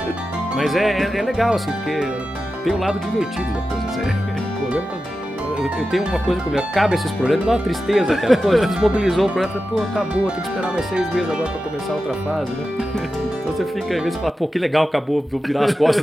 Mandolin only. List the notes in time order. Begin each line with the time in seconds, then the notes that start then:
0.00 A5
0.18 A#5
0.34 C6
0.52 C#6
0.67 C6
1.52 F5
1.68 G5
2.01 E5
2.20 E5
2.35 G5
3.21 G5
3.36 A5
3.70 F5
3.88 F5
4.03 G5
5.38 C6
5.57 A#5
5.72 A5
5.90 G5
6.06 A5
6.24 C5
6.39 F5
6.57 A5
6.74 A#5
6.91 A5
7.07 G5
7.25 F5
7.41 E5
7.59 F5
7.74 G5
7.92 G#5
8.08 A5
8.27 G5
8.43 F5
8.61 E5
8.76 F5
8.94 E5
9.10 D5
9.28 D5
10.29 F5
10.45 G5
10.63 A5
10.78 A#5
10.96 G5
11.12 D5
11.23 A#4
11.34 C5
11.45 A#4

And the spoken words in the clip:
Mas é, é, é, legal, assim, porque tem o lado divertido da coisa também, né, cara? Pô, lembro quando. Eu tenho uma coisa comigo, acaba esses projetos, me dá uma tristeza, cara. Pô, desmobilizou o projeto, falei, pô, acabou, tem que esperar mais seis meses agora para começar outra fase, né? Então você fica, em vez de falar, pô, que legal, acabou, vou virar as costas